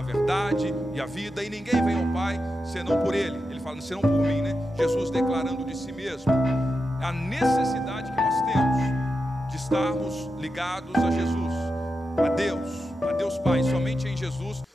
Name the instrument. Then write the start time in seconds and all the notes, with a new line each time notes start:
felt piano
Already playing: C2 C5
0.14 G#4
0.51 D#4 C5
1.73 E2 G5
2.88 D4 B4 E5
4.03 A1 D5
4.79 B4
5.15 C4 B4
6.27 C2 E5
7.41 C4 B4 G5
8.18 A5
8.55 C2 G#5
9.71 D#4 C5
10.95 E2 G5
12.18 D4 B4 E5
13.02 D5
13.46 C2 C5